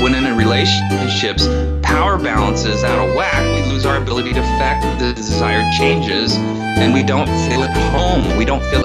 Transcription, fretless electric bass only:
Already playing: B1
0.38 G2
1.36 D2
2.35 C2
3.33 G1
4.31 B1
5.29 E2
6.27 A2
6.76 G2
7.25 E2
7.75 A1
8.23 B1
8.73 D2

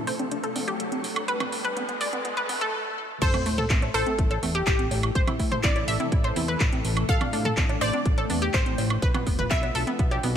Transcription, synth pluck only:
3.22 C5
3.94 A4
4.67 G4
5.63 D5
7.09 F5
7.81 D5
8.54 C5
9.51 E5

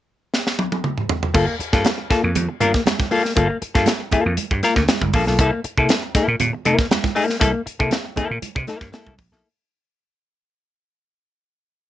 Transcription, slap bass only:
1.34 G1
1.59 muted slap bass stroke
1.73 G2
2.11 muted slap bass stroke
2.24 F2
2.36 F2
2.61 G2
3.36 G1
3.62 muted slap bass stroke
3.75 G2
4.12 muted slap bass stroke
4.26 F2
4.38 muted slap bass stroke
4.51 G2
4.76 D2
5.01 G1
5.13 A#1
5.27 B1
5.39 C2
5.64 muted slap bass stroke
5.77 C3
6.15 muted slap bass stroke
6.28 A#2
6.40 A#2
6.66 C3
7.41 C2
7.66 muted slap bass stroke
7.80 C3
8.17 muted slap bass stroke
8.31 A#2
8.42 muted slap bass stroke
8.56 C3
8.81 G2
9.06 C2
9.19 A#1
9.32 B1

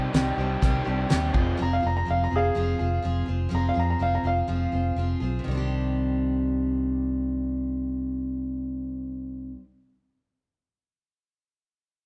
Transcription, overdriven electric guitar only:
Already playing: C3 D#3 G3 C4 G4
0.13 D#3 G3 C4 G4
0.36 G3 C4 G4
0.61 C3 D#3 G3 C4 G4
0.85 G3 C4 G4
1.08 D#3 G3 C4 G4
1.33 F2 C3 F3 G#3 C4 F4

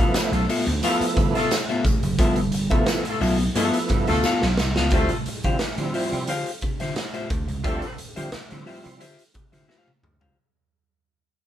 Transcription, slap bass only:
0.00 A1
0.14 muted slap bass stroke
0.32 B1
0.67 D2
1.00 muted slap bass stroke
1.17 G1
1.85 A1
2.02 F#1
2.19 G1
2.71 A1
3.21 B1
3.55 G2
3.90 G2
4.09 D2
4.43 B1
4.59 C2
4.77 C#2
4.92 D2
5.26 muted slap bass stroke
5.44 D3
5.59 muted slap bass stroke
5.78 D3
6.12 C3
6.28 D3
6.62 muted slap bass stroke
6.82 D3
7.30 D2
7.49 C#2
7.65 D2
7.99 muted slap bass stroke
8.17 D3
8.34 muted slap bass stroke
8.52 D3
8.86 C3
9.01 D3
9.36 muted slap bass stroke
9.53 D3
10.03 D2
10.22 C#2

